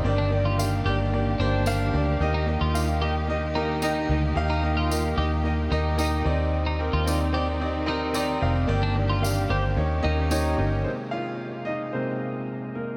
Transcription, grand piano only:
<<
  \new Staff \with { instrumentName = "Grand piano" } { \time 4/4 \key ees \major \tempo 4 = 111 << { r1 | r1 | r2. g''8 ees''8 | r1 |
r2 r8 ees''4 <des' des''>8 | \key aes \major <c' c''>8 <f' f''>4 <ees' ees''>8 <c' c''>4 r8 <bes bes'>8 | } \\ { <bes d' g' d''>8 <bes d' g' d''>8 <bes d' g' f''>8 <bes d' g' d''>8 <bes d' g' d''>8 <bes d' g' c''>8 <bes d' g' f''>8 <bes d' g' d''>8 | <bes ees' g' ees''>8 <bes ees' g' ees''>8 <bes ees' g' f''>8 <bes ees' g' ees''>8 <bes ees' g' ees''>8 <bes ees' g' bes'>8 <bes ees' g' ees''>8 <bes ees' g' ees''>8 | <bes ees' g' f''>8 <bes ees' g' ees''>8 <bes ees' g' bes'>8 <bes ees' g' ees''>8 <bes ees' g' ees''>8 <bes ees' g' ees''>8 <bes ees' g' ees''>8 <c' ees' g' d''>8~ | <c' ees' g' d''>8 <c' ees' g' bes'>8 <c' ees' g' d''>8 <c' ees' g' d''>8 <c' ees' g' d''>8 <c' ees' g' bes'>8 <c' ees' g' d''>8 <c' ees' g' f''>8 |
<bes d' g' d''>8 <bes d' g' d''>8 <bes d' g' f''>8 <bes d' g' c''>8 <bes ees' g' des''>8 <bes ees' g'>8 <bes ees' g' des''>8 <bes ees' g'>8 | r1 | } >> }
  \new Staff \with { instrumentName = "Grand piano" } { \clef bass \time 4/4 \key ees \major g,4. r2 r8 | ees4. r2 r8 | ees4. r2 ees8~ | ees4 r2. |
g,4. r8 ees4. r8 | \key aes \major <c aes bes>8 r4. <c aes bes>8 r4. | }
>>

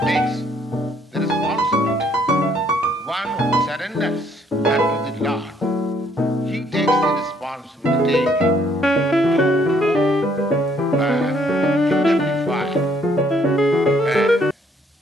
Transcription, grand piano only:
<<
  \new Staff \with { instrumentName = "Grand piano" } { \time 4/4 \key b \minor \tempo 4 = 215 a''8 fis''8 r2. | r8 gis''8 a''8 b''8 cis'''8 e''8 g''8 b''8 | cis'''8 e''8 a''8 cis'''8 d'''4. a''8 | gis''8 b''8 r2. |
r8 <gis' cis'' e'' gis''>8 <b' e'' gis'' b''>4 r2 | r1 | r8 <b' fis'' g'' b''>8 <d'' a'' b'' d'''>4 r2 | e''8 gis'8 b'8 dis''8 e''8 r4. |
\key fis \minor <cis cis' cis''>4 <e e' fis'>8 <cis cis' cis''>4 <e e' fis'>4 <d d' d''>8~ | <d d' d''>8 <g g' b'>8 <g g' b'>8 <cis cis' cis''>4 <e e' g'>8 <cis cis' cis''>4 | <d d' d''>4 <fis fis' a'>8 <d d' d''>4 <fis fis' a'>4 <d d' d''>8~ | <d d' d''>8 <fis fis' gis'>8 <fis fis' gis'>8 <cis cis' cis''>4 <eis eis' gis'>8 <cis cis' cis''>4 |
<cis cis' cis''>4 <e e' fis'>8 <cis cis' cis''>4 <g g' bes'>4 <d d' d''>8 | }
  \new Staff \with { instrumentName = "Grand piano" } { \clef bass \time 4/4 \key b \minor <b, a d'>2~ <b, a d'>8 <b, a d'>8 r4 | <e g d'>4. r8 <a, g cis'>8 r4. | <d fis cis'>8 r2. r8 | <b, a d'>8 r4. <e gis d'>8 r4. |
<a, gis cis'>2~ <a, gis cis'>8 <a, gis cis'>8 r4 | <fis a e'>4. r8 <b, a dis'>4. r8 | <e g d'>4. r2 r8 | <cis e b>4. r8 <fis, e ais>4. r8 |
\key fis \minor r1 | r1 | r1 | r1 |
r1 | }
>>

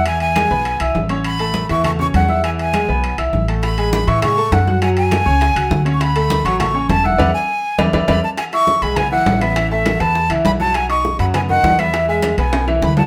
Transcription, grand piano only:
\new Staff \with { instrumentName = "Grand piano" } { \time 4/4 \key e \mixolydian \tempo 4 = 202 <e e' e''>4 <gis gis' gis''>8 <b b' b''>4 <e' e'' e'''>4 <cis' cis'' cis'''>8~ | <cis' cis'' cis'''>8 <a a' a''>4 <e e' e''>8 <a a' a''>8 <cis' cis'' cis'''>4 <e' e'' e'''>8 | <e e' e''>4 <gis gis' gis''>8 <b b' b''>4 <e' e'' e'''>4 <a a' a''>8~ | <a a' a''>8 <gis gis' gis''>4 <e e' e''>8 <gis gis' gis''>8 <a a' a''>4 <fis' fis'' fis'''>8 |
<fis fis' fis''>4 <a a' a''>8 <cis' cis'' cis'''>4 <fis' fis'' fis'''>4 <cis' cis'' cis'''>8~ | <cis' cis'' cis'''>8 <a a' a''>4 <fis fis' fis''>8 <a a' a''>8 <cis' cis'' cis'''>4 <e' e'' e'''>8 | <b' d'' e''>8 r4. <b' d'' e''>8 <b' d'' e''>8 <b' d'' e''>8 r8 | r8 <e' e'' e'''>4 <gis gis' gis''>8 <b b' b''>8 <e e' e''>4 <b b' b''>8 |
<e e' e''>8 <a a' a''>4 <b b' b''>4 <e e' e''>4 <fis fis' fis''>8~ | <fis fis' fis''>8 <dis' dis'' dis'''>4 <fis fis' fis''>8 <b b' b''>8 <dis dis' dis''>4 <b b' b''>8 | <e e' e''>8 <gis gis' gis''>4 <b b' b''>4 <e e' e''>4 <fis fis' fis''>8 | }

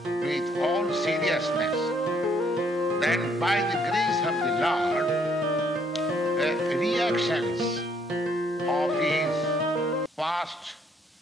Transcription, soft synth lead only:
\new Staff \with { instrumentName = "Soft synth lead" } { \time 12/8 \key f \dorian \tempo 4. = 119 r4. c''4 d''8 ees''8 d''8 d''8 ees''8 bes'8 c''8~ | c''8 aes'8 bes'8 c''2 r8 g''4 f''8 aes''8~ | aes''8 aes''8 f''4 f''8 ees''4. d''4 r8 ees''8 | c''4 bes'8 c''2. r4. |
r4. c''8.~ c''32 ees''32 d''8 ees''8 d''8 d''8 ees''8 bes'8 c''8 | }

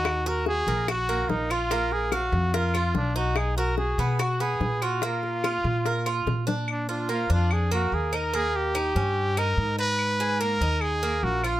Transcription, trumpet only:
\new Staff \with { instrumentName = "Trumpet" } { \time 4/4 \key bes \phrygian \tempo 4 = 145 ges'8 bes'8 aes'4 ges'4 ees'8 f'8~ | f'8 aes'8 ges'4 f'4 d'8 ges'8 | aes'8 bes'8 aes'4 fis'8 aes'4 fis'8 | f'2. r4 |
d'8 d'8 f'8 f'8 aes'8 ges'8 aes'8 bes'8 | aes'8 g'2 bes'4 ces''8~ | ces''4 bes'4 aes'4 ges'8 f'8 | }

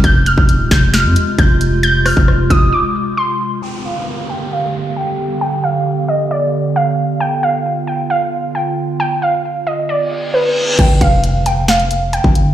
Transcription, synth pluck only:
\new Staff \with { instrumentName = "Synth pluck" } { \time 4/4 \key g \phrygian \tempo 4 = 134 g'''8 f'''4 g'''8 f'''4 g'''4 | g'''8 f'''4 ees'''8 d'''4 c'''8 r8 | g''8 f''4 g''8 f''4 g''4 | g''8 f''4 ees''8 d''4 f''4 |
g''8 f''4 g''8 f''4 g''4 | g''8 f''4 ees''8 d''4 b'8 r8 | g''8 f''4 g''8 f''4 g''4 | }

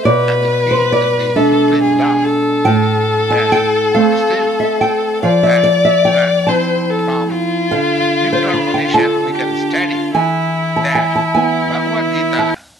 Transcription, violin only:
\new Staff \with { instrumentName = "Violin" } { \time 6/8 \key e \phrygian \tempo 4. = 48 b'4. a'8 gis'8 a'8~ | a'2. | d''4. c''8 a'8 f'8~ | f'4. a'8 g'8 f'8 |
e'2. | }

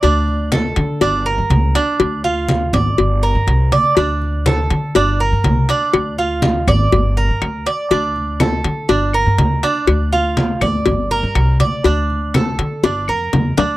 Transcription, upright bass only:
\new Staff \with { instrumentName = "Upright bass" } { \clef bass \time 4/4 \key d \minor \tempo 4 = 122 d,4. d8 g,,8. g,16 cis,8 r8 | d,4. gis,,8 g,,8. g,16 c,8 r8 | d,4. d8 g,,8. g,16 c,8 r8 | d,4. gis,,8 g,,8. g,16 d,8 r8 |
d,4. d8 g,,8. g,16 d,8 r8 | d,4. d,8 g,,8. g,16 c,8 r8 | d,4. d8 g,,8 f,8 e,8 d,8 | }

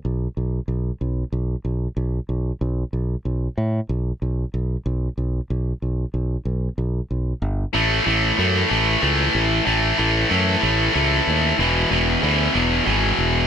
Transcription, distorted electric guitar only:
\new Staff \with { instrumentName = "Distorted electric guitar" } { \clef bass \time 6/8 \key e \mixolydian \tempo 4. = 62 r2. | r2. | r2. | r2. |
<a, e a>8 <a, e a>8 <a, e a>8 <a, e a>8 <a, e a>4 | <a, e a>8 <a, e a>8 <a, e a>8 <a, e a>8 <a, e a>4 | <e, b, e>8 <e, b, e>8 <e, b, e>8 <e, b, e>8 <e, b, e>4 | }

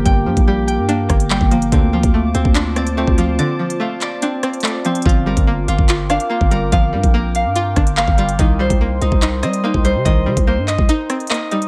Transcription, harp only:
\new Staff \with { instrumentName = "Harp" } { \time 4/4 \key g \minor \tempo 4 = 144 <bes g' g''>4 g'8 g''8 bes4 g''8 bes8 | c'8 f'4 c'4 d''8 c'8 f'8 | d''4 f'8 d''8 c'4 d''8 c'8 | f'8 bes'4 f'4 f''8 f'8 bes'8 |
f''4 bes'8 f''8 f'4 f''8 f'8 | ees'8 c''4 ees'4 ees''8 ees'8 c''8 | ees''4 c''8 ees''8 ees'4 ees''8 ees'8 | }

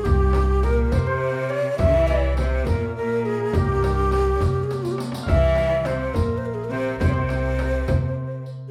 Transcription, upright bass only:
\new Staff \with { instrumentName = "Upright bass" } { \clef bass \time 6/8 \tempo 4. = 69 c,4. c4. | c,4. bes,,4. | c,4. c4. | c,4. bes,,4. |
c,4. c4. | }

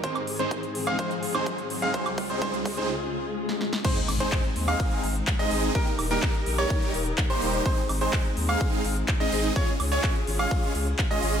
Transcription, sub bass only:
\new Staff \with { instrumentName = "Sub bass" } { \clef bass \time 4/4 \key aes \major \tempo 4 = 126 r1 | r1 | r8 aes,,8 r8 ees,8 r8 aes,,8 r8 aes,,8 | r8 ees,,8 r8 bes,,8 r8 ees,,8 r8 ees,,8 |
r8 aes,,8 r8 ees,8 r8 aes,,8 r8 aes,,8 | r8 des,8 r8 aes,,8 r8 des,8 r8 aes,,8 | }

